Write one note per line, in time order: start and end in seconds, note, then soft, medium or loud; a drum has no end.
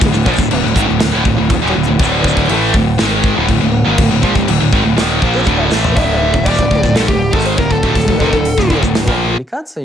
0.01 0.13 D1 medium
0.01 0.13 D2 medium
0.01 0.13 A2 medium
0.01 kick loud
0.01 crash medium
0.14 0.26 D1 medium
0.14 0.26 D2 medium
0.14 0.26 A2 medium
0.26 0.38 A#1 loud
0.26 0.38 A#2 medium
0.26 0.38 F3 loud
0.26 kick medium
0.38 0.50 D1 medium
0.38 0.50 D2 medium
0.38 0.50 A2 medium
0.38 kick medium
0.51 0.63 D1 medium
0.51 0.63 D2 medium
0.51 0.63 A2 medium
0.51 crash medium
0.64 0.75 D1 medium
0.64 0.76 D2 medium
0.64 0.76 A2 medium
0.76 0.87 G#1 medium
0.76 0.88 G#2 medium
0.76 0.88 D#3 loud
0.76 kick medium
0.88 1.00 D1 medium
0.88 1.00 D2 medium
0.88 1.00 A2 medium
1.00 1.12 D1 medium
1.00 1.12 D2 medium
1.00 1.12 A2 medium
1.00 snare loud
1.00 crash medium
1.13 1.25 D1 loud
1.13 1.24 D2 medium
1.13 1.25 A2 loud
1.25 1.37 D1 medium
1.25 1.37 D2 medium
1.25 1.37 A2 medium
1.25 kick medium
1.38 1.49 D1 medium
1.38 1.49 D2 medium
1.38 1.49 A2 medium
1.50 1.61 D1 medium
1.50 1.62 D2 medium
1.50 1.62 A2 medium
1.50 kick medium
1.50 crash medium
1.62 1.75 D#1 loud
1.62 1.74 D#2 loud
1.62 1.74 A#2 loud
1.74 1.87 D1 medium
1.74 1.86 D2 medium
1.74 1.87 A2 medium
1.87 1.99 D1 medium
1.87 1.98 D2 medium
1.87 1.99 A2 medium
1.99 2.46 D1 loud
1.99 2.48 D2 loud
1.99 2.47 A2 loud
1.99 2.49 D3 loud
1.99 kick loud
1.99 crash medium
2.24 kick medium
2.37 kick medium
2.49 2.73 A1 loud
2.49 2.73 A2 medium
2.49 2.73 E3 medium
2.49 2.74 A3 loud
2.49 crash medium
2.74 2.97 D1 medium
2.74 2.94 D2 medium
2.74 2.94 A2 medium
2.74 kick medium
2.98 3.34 G#1 loud
2.98 3.35 G#2 medium
2.98 3.35 D#3 loud
2.98 3.35 G#3 loud
2.98 snare loud
2.98 crash medium
3.24 kick medium
3.36 3.48 D1 loud
3.36 3.47 D2 loud
3.36 3.47 A2 loud
3.48 3.60 D1 medium
3.48 3.60 D2 medium
3.48 3.60 A2 medium
3.48 kick medium
3.48 crash medium
3.61 3.84 D1 medium
3.61 3.81 D2 medium
3.61 3.81 A2 medium
3.85 3.98 G#1 medium
3.85 3.97 G#2 medium
3.85 3.98 D#3 loud
3.98 4.10 D1 medium
3.98 4.10 D2 medium
3.98 4.10 A2 medium
3.98 kick loud
3.98 crash medium
4.11 4.22 D1 medium
4.11 4.22 D2 medium
4.11 4.23 A2 medium
4.23 4.35 A#1 medium
4.23 4.34 A#2 medium
4.23 4.35 F3 medium
4.23 kick medium
4.35 4.47 D1 medium
4.35 4.46 D2 medium
4.35 4.46 A2 medium
4.35 kick medium
4.47 4.59 D1 medium
4.47 4.59 D2 medium
4.47 4.60 A2 medium
4.47 crash medium
4.60 4.72 D1 medium
4.60 4.72 D2 medium
4.60 4.73 A2 medium
4.72 4.84 G#1 loud
4.72 4.84 G#2 medium
4.72 4.84 D#3 loud
4.72 kick medium
4.84 4.96 D1 medium
4.84 4.96 D2 medium
4.84 4.97 A2 medium
4.96 5.20 D#1 loud
4.96 5.21 D#2 medium
4.96 5.21 A#2 loud
4.96 5.21 D#3 loud
4.96 snare loud
4.96 crash medium
5.22 5.45 A#1 loud
5.22 5.46 A#2 medium
5.22 5.46 F3 medium
5.22 5.46 A#3 loud
5.22 kick medium
5.46 5.70 D1 loud
5.46 5.71 D2 medium
5.46 5.70 A2 medium
5.46 5.71 D3 loud
5.46 kick medium
5.71 5.94 A1 loud
5.71 5.96 A2 medium
5.71 5.96 E3 medium
5.71 5.96 A3 loud
5.71 snare medium
5.84 floor tom medium
5.96 6.31 D1 medium
5.96 6.32 D2 loud
5.96 6.33 A2 loud
5.96 6.33 D3 loud
5.96 6.46 E5 loud
5.96 kick loud
5.96 open hi-hat medium
6.33 6.45 D1 medium
6.33 6.45 D2 medium
6.33 6.45 A2 medium
6.33 kick medium
6.45 6.58 D#1 loud
6.45 6.57 D#2 medium
6.45 6.58 A#2 loud
6.45 6.97 D5 medium
6.45 kick loud
6.45 open hi-hat medium
6.58 6.70 D1 medium
6.58 6.69 D2 medium
6.58 6.70 A2 medium
6.58 kick medium
6.71 6.83 D1 medium
6.71 6.82 D2 medium
6.71 6.83 A2 medium
6.71 kick medium
6.83 6.94 D1 medium
6.83 6.96 D2 medium
6.83 6.96 A2 medium
6.83 kick medium
6.95 7.07 A#1 medium
6.95 7.08 A#2 medium
6.95 7.08 F3 loud
6.95 7.08 A4 medium
6.95 snare loud
6.95 open hi-hat medium
7.08 7.32 D1 medium
7.08 7.28 D2 medium
7.08 7.29 A2 medium
7.08 7.34 G4 medium
7.08 kick medium
7.33 7.56 G#1 medium
7.33 7.57 G#2 medium
7.33 7.57 D#3 medium
7.33 7.58 G#3 loud
7.33 7.46 A4 medium
7.33 kick loud
7.45 7.51 C5 medium
7.45 open hi-hat medium
7.58 7.70 D1 medium
7.58 7.69 D2 medium
7.58 7.70 A2 medium
7.58 7.72 A#4 medium
7.58 kick medium
7.70 7.82 D1 medium
7.70 7.82 D2 medium
7.70 7.83 A2 medium
7.70 8.71 A4 medium
7.70 kick medium
7.83 7.95 D1 medium
7.83 7.94 D2 medium
7.83 7.95 A2 loud
7.83 kick medium
7.95 8.07 D1 medium
7.95 8.07 D2 medium
7.95 8.07 A2 medium
7.95 kick medium
7.95 open hi-hat medium
8.08 8.20 D1 medium
8.08 8.21 D2 medium
8.08 8.21 A2 medium
8.08 kick medium
8.20 8.32 F1 medium
8.20 8.32 F2 medium
8.20 8.33 C3 loud
8.20 kick medium
8.33 8.56 D1 medium
8.33 8.53 D2 medium
8.33 8.53 A2 medium
8.33 kick medium
8.45 open hi-hat medium
8.58 8.69 D1 medium
8.58 8.70 D2 medium
8.58 8.70 A2 medium
8.58 kick medium
8.70 8.82 D#1 medium
8.70 8.82 D#2 medium
8.70 8.82 A#2 medium
8.70 kick medium
8.83 8.94 D1 medium
8.83 8.94 D2 medium
8.83 8.95 A2 medium
8.83 kick medium
8.95 9.07 D1 medium
8.95 9.07 D2 medium
8.95 9.08 A2 medium
8.95 snare loud
8.95 open hi-hat medium
9.08 9.39 A#1 medium
9.08 9.39 A#2 medium
9.08 9.39 F3 medium
9.08 9.39 A#3 loud
9.08 kick loud